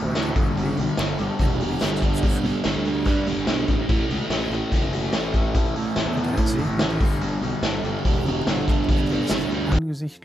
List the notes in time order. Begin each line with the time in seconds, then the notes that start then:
Already playing: A2 E3 A3
0.05 D2
0.15 A2 E3 A3, snare, closed hi-hat, tambourine
0.36 G1 G2 D3 G3, kick, closed hi-hat
0.57 G2 D3 G3, closed hi-hat
0.77 B1 G2 D3 G3, closed hi-hat
0.97 G1 G2 D3 G3, snare, closed hi-hat, tambourine
1.19 G1 G2 D3 G3, closed hi-hat
1.39 E1 G2 D3 G3, kick, closed hi-hat
1.60 G2 D3 G3, closed hi-hat
1.81 G1 G2 D3 G3, snare, closed hi-hat, tambourine
2.02 G2 D3 G3, kick, closed hi-hat
2.23 G2 D3 G3, kick, closed hi-hat
2.43 G2 D3 G3, closed hi-hat
2.64 G1 G2 D3 G3, snare, closed hi-hat, tambourine
2.76 D2
2.85 G2 D3 G3, closed hi-hat
3.05 G2 D3 G3, kick, closed hi-hat
3.26 E1 G2 D3 G3, closed hi-hat
3.37 G1
3.47 B1 G2 D3 G3, snare, closed hi-hat, tambourine
3.68 A1 G2 D3 G3, kick, closed hi-hat
3.89 A1 A2 E3 A3, kick, closed hi-hat
4.10 C#2 A2 E3 A3, closed hi-hat
4.30 A1 A2 E3 A3, snare, closed hi-hat, tambourine
4.50 A1 A2 E3 A3, closed hi-hat
4.72 F#1 A2 E3 A3, kick, closed hi-hat
4.93 A2 E3 A3, closed hi-hat
5.13 A1 A2 E3 A3, snare, closed hi-hat, tambourine
5.34 A2 E3 A3, kick, closed hi-hat
5.55 A2 E3 A3, kick, closed hi-hat
5.76 A2 E3 A3, closed hi-hat
5.96 A1 A2 E3 A3, snare, closed hi-hat, tambourine
6.06 E2
6.17 A2 E3 A3, closed hi-hat
6.37 A2 E3 A3, kick, closed hi-hat
6.58 F#1 A2 E3 A3, closed hi-hat
6.70 A1
6.79 A2 E3 A3, snare, closed hi-hat, tambourine
7.00 G1 G2 D3 G3, kick, closed hi-hat
7.21 G2 D3 G3, closed hi-hat
7.41 B1 G2 D3 G3, closed hi-hat
7.62 G1 G2 D3 G3, snare, closed hi-hat, tambourine
7.84 G1 G2 D3 G3, closed hi-hat
8.05 E1 G2 D3 G3, kick, closed hi-hat
8.26 G2 D3 G3, closed hi-hat
8.47 G1 G2 D3 G3, snare, closed hi-hat, tambourine
8.68 G2 D3 G3, kick, snare, closed hi-hat
8.89 G2 D3 G3, kick, closed hi-hat
9.09 G2 D3 G3, closed hi-hat
9.30 G1 G2 D3 G3, snare, closed hi-hat, tambourine
9.42 D2
9.51 G2 D3 G3, closed hi-hat
9.72 G2 D3 G3, kick, closed hi-hat